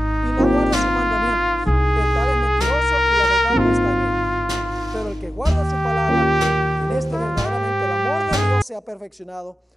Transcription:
Already playing: G#1 D#4
0.38 A#3 C4 D#4 F4
0.44 G4
0.72 F4, brush sweep, snare, hi-hat pedal
1.66 C2 G#4, brush sweep
2.60 A#4, brush sweep, snare, hi-hat pedal
3.23 snare
3.50 A#3 C4
3.54 G#1 D#4 F4, brush sweep
3.61 F4
4.49 brush sweep, snare, hi-hat pedal
5.45 D#2, brush sweep, snare
5.50 G4
6.08 A#3 C#4 F4 G4
6.40 A#4, brush sweep, snare, hi-hat pedal
6.89 C5
7.12 F4
7.37 G#2, brush sweep, snare
7.45 G4
8.31 G2, snare, hi-hat pedal
8.38 G#4

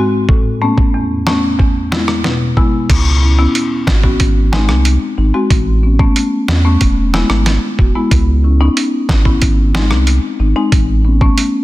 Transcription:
Already playing: G#2
0.29 A2, kick
0.62 A3 B3 C#4
0.78 kick
0.94 E2
1.27 A3 B3 C#4, snare
1.59 E2, kick
1.92 G#3 B3 E4, snare
2.08 cross-stick
2.24 B2, snare
2.57 G#3 B3 E4, kick
2.90 C#2, kick, closed hi-hat, crash
3.22 C#4 E4
3.39 B3 C#4 E4
3.55 closed hi-hat
3.87 G#1 C#4 F#4, kick, snare
4.04 B3 C#4 F#4, kick
4.20 G#1, kick, closed hi-hat
4.53 G#3 C4 D#4, snare
4.69 C2, cross-stick
4.85 closed hi-hat
5.18 G#1 C4 D#4
5.34 G#3 C4 F#4
5.50 A1, kick, closed hi-hat
5.83 B3 C#4
5.99 A3 B3 C#4, kick
6.16 closed hi-hat
6.48 E2, snare
6.65 A3 B3 C#4
6.81 E1, kick, closed hi-hat
7.14 G#3 B3 E4, snare
7.30 G#1, cross-stick
7.46 snare, closed hi-hat
7.79 E1 B3 F#4, kick
7.95 G#3 B3 E4
8.11 C#2, kick, closed hi-hat
8.44 C#4 E4
8.61 B3 C#4 D#4
8.77 closed hi-hat
9.09 G#1, kick, snare
9.25 B3 C#4 E4, kick
9.42 G#1, kick, closed hi-hat
9.74 G#3 C4 D#4, snare
9.91 C2, cross-stick
10.07 closed hi-hat
10.39 G#1 C4 D#4
10.56 G#3 C4 D#4
10.72 A1, kick, closed hi-hat
11.05 B3 C#4
11.21 A3 B3 C#4, kick
11.38 closed hi-hat

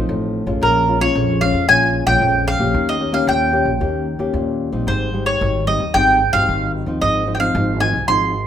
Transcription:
Already playing: F3 C4 D#4
0.09 A1 A2
0.46 A1 G#3 C#4 F4
0.61 A#1 A#2 A#4
0.88 G#3 C#4 F4
1.00 G#3 C#4 F4 C#5
1.15 A#1 F2
1.41 G#3 C#4 F4 F5
1.54 F2
1.68 A#1 A#2 G#3 C#4 F4 G#5
2.06 A#1 G#3 C#4 F4 G5
2.21 A#1 F2
2.48 F5
2.59 A#1 A#3 C#4 G4
2.74 D#2 D#3
2.89 D#5
3.00 A#3 C#4 G4
3.12 A#3 C#4 G4 F5
3.27 D#2 A#2 G5
3.53 A#3 C#4 G4
3.65 A#1
3.80 D#2 D#3 A#3 C#4 G4
4.19 D#2 A#3 C#4 G4
4.34 D#2 A#2
4.72 A#1 G3 C4 D#4
4.87 G#1 G#2 C5
5.13 G3 D#4
5.26 C#5
5.41 G#1 D#3
5.67 G3 C4 D#4 D#5
5.80 D#2
5.94 G#1 G#2 G3 C4 D#4 G5
6.33 G#1 G3 C4 D#4 F5
6.48 G#1 D#3
6.86 D#2 F3 C4 D#4
7.01 G#1 G#2 D#5
7.27 F3 C4 D#4
7.35 G5
7.39 F3 C4 D#4 F5
7.54 G#1 G#2
7.80 F3 C4 D#4 G#5
7.93 C2
8.08 G#1 G#2 F3 C4 D#4 C6

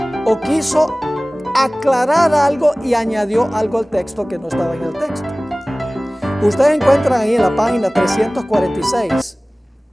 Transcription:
Already playing: C3
0.00 F4 F5
0.13 G3 C4 E4 G4 G5
0.28 E4 E5
0.42 G2 G4 E5 G5
0.71 G3 C4 E4 C5 C6
0.88 B4 B5
1.02 D3 F#4 A4 A5
1.16 C5 C6
1.32 F#3 A3 D4
1.45 B4 B5
1.59 A2
1.73 A4 A5
1.87 F#3 A3 D4
2.15 G2 B3 G4 D5 G5
2.47 G3 B3 D4
2.76 D2
3.06 G3 B3 D4
3.34 G2 B3
3.64 G3 B3 D4
3.92 D2
4.22 G3 B3 D4
4.51 C2 C3 E4 G4 C5
4.80 G3 C4 E4
4.95 D5
5.09 G1 G2
5.24 E5
5.37 G3 C4 E4
5.51 F5
5.67 C2 C3
5.80 E5
5.95 G3 C4 E4
6.22 G1 G2 D5
6.52 G3 C4 E4 E5
6.80 G1 G2 G4 B4 D5
6.95 E5
7.09 G3 B3 G4
7.38 D2 D3 B4 D5 F5
7.67 G3 B3 G4 E5
7.95 G1 G2 B4 D5 F5
8.10 G5
8.26 G3 B3 G4
8.54 D2 D3 A5
8.82 G3 B3 G4 B5
9.10 C2 C3 G4 C5 E5

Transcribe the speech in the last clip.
o quiso aclarar algo y añadió algo al texto que no estaba en el texto. Ustedes encuentran ahí en la página 346,